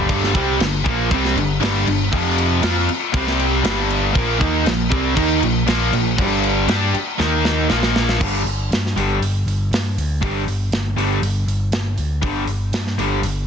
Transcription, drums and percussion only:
0.09 kick, crash
0.24 snare
0.35 kick, crash
0.60 snare, crash
0.86 kick, crash
1.11 kick, crash
1.25 snare
1.37 crash
1.63 snare, crash
1.87 crash
2.12 kick, crash
2.38 crash
2.63 snare, crash
2.89 crash
3.14 kick, crash
3.27 snare
3.39 crash
3.64 snare, crash
3.90 crash
4.15 kick, crash
4.41 kick, crash
4.66 snare, crash
4.91 kick, crash
5.17 kick, crash
5.43 crash
5.67 snare, crash
5.93 crash
6.18 kick, crash
6.43 crash
6.68 snare, crash
6.94 crash
7.20 snare
7.45 snare
7.70 snare
7.83 snare
7.96 snare
8.09 snare
8.21 kick, crash
8.47 open hi-hat
8.72 snare, open hi-hat
8.86 snare
8.98 open hi-hat
9.22 open hi-hat
9.48 open hi-hat
9.73 snare, open hi-hat
9.98 open hi-hat
10.23 kick, open hi-hat
10.48 open hi-hat
10.72 snare, open hi-hat
10.98 open hi-hat
11.23 open hi-hat
11.48 open hi-hat
11.72 snare, open hi-hat
11.98 open hi-hat
12.23 kick, open hi-hat
12.48 open hi-hat
12.73 snare, open hi-hat
12.87 snare
12.99 open hi-hat
13.23 open hi-hat

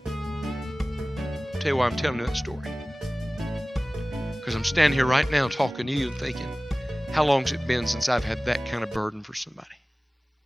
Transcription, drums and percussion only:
0.06 closed hi-hat, cowbell
0.24 closed hi-hat
0.43 closed hi-hat
0.62 closed hi-hat
0.80 kick, cross-stick, closed hi-hat
0.98 closed hi-hat, cowbell
1.16 cross-stick, closed hi-hat
1.36 closed hi-hat
1.53 closed hi-hat, cowbell
1.91 closed hi-hat
2.27 kick, cross-stick, closed hi-hat, cowbell
2.47 closed hi-hat
2.63 closed hi-hat
3.01 closed hi-hat, cowbell
3.20 closed hi-hat
3.38 closed hi-hat
3.58 closed hi-hat
3.75 kick, cross-stick, closed hi-hat
3.94 closed hi-hat, cowbell
4.13 closed hi-hat
4.32 closed hi-hat
4.49 closed hi-hat, cowbell
4.87 closed hi-hat
5.23 kick, cross-stick, closed hi-hat, cowbell
5.43 closed hi-hat
5.59 closed hi-hat
5.96 closed hi-hat, cowbell, vibraslap
6.33 closed hi-hat
6.52 closed hi-hat
6.71 kick, cross-stick, closed hi-hat
6.89 cowbell
7.08 closed hi-hat
7.28 closed hi-hat
7.45 closed hi-hat, cowbell
7.82 closed hi-hat
8.00 closed hi-hat
8.18 kick, cross-stick, closed hi-hat, cowbell
8.54 closed hi-hat
8.74 closed hi-hat
8.91 closed hi-hat, cowbell

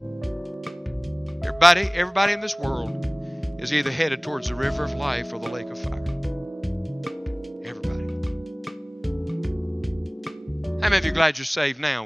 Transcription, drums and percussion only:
0.23 kick, closed hi-hat
0.45 closed hi-hat
0.64 cross-stick, closed hi-hat
0.86 kick
1.04 closed hi-hat
1.26 cross-stick, closed hi-hat
1.43 kick, closed hi-hat
1.68 cross-stick
1.82 kick, cross-stick, closed hi-hat
2.05 closed hi-hat
2.23 cross-stick, closed hi-hat
2.63 kick, closed hi-hat
2.86 cross-stick, closed hi-hat
3.03 kick, closed hi-hat
3.43 kick, closed hi-hat
3.65 closed hi-hat
3.83 cross-stick, closed hi-hat
4.24 closed hi-hat
4.45 kick, cross-stick, closed hi-hat
4.63 kick, closed hi-hat, crash
4.88 cross-stick
5.02 cross-stick, closed hi-hat
5.26 closed hi-hat
5.43 cross-stick, closed hi-hat
5.84 kick, closed hi-hat
6.06 kick, cross-stick, closed hi-hat
6.23 kick, closed hi-hat
6.64 kick, closed hi-hat
6.85 closed hi-hat
7.04 cross-stick, closed hi-hat
7.26 kick
7.44 closed hi-hat
7.66 cross-stick, closed hi-hat
7.83 kick, closed hi-hat
8.09 cross-stick
8.23 kick, cross-stick, closed hi-hat
8.46 closed hi-hat
8.64 cross-stick, closed hi-hat
9.04 kick, closed hi-hat
9.27 cross-stick, closed hi-hat
9.43 kick, closed hi-hat
9.84 kick, closed hi-hat
10.06 closed hi-hat
10.24 cross-stick, closed hi-hat
10.64 closed hi-hat
10.86 kick, cross-stick, closed hi-hat
11.04 kick, closed hi-hat

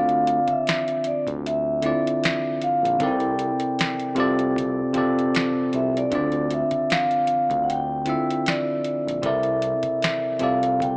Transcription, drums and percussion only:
0.09 closed hi-hat
0.27 closed hi-hat
0.48 kick, closed hi-hat
0.67 snare, closed hi-hat
0.88 closed hi-hat
1.04 closed hi-hat
1.27 kick, closed hi-hat
1.47 closed hi-hat
1.82 closed hi-hat
2.07 closed hi-hat
2.23 snare, closed hi-hat
2.62 closed hi-hat
2.85 closed hi-hat
3.00 kick, closed hi-hat
3.20 closed hi-hat
3.39 closed hi-hat
3.60 closed hi-hat
3.79 snare, closed hi-hat
3.99 closed hi-hat
4.16 closed hi-hat
4.39 closed hi-hat
4.56 kick, closed hi-hat
4.94 kick, closed hi-hat
5.19 closed hi-hat
5.35 snare, closed hi-hat
5.73 closed hi-hat
5.97 closed hi-hat
6.11 kick, closed hi-hat
6.32 closed hi-hat
6.50 closed hi-hat
6.71 kick, closed hi-hat
6.90 snare, closed hi-hat
7.11 closed hi-hat
7.27 closed hi-hat
7.50 kick, closed hi-hat
7.70 closed hi-hat
8.06 closed hi-hat
8.31 closed hi-hat
8.46 snare, closed hi-hat
8.85 closed hi-hat
9.09 closed hi-hat
9.23 kick, closed hi-hat
9.44 closed hi-hat
9.62 closed hi-hat
9.83 kick, closed hi-hat
10.02 snare, closed hi-hat
10.39 closed hi-hat
10.63 closed hi-hat
10.80 kick, closed hi-hat

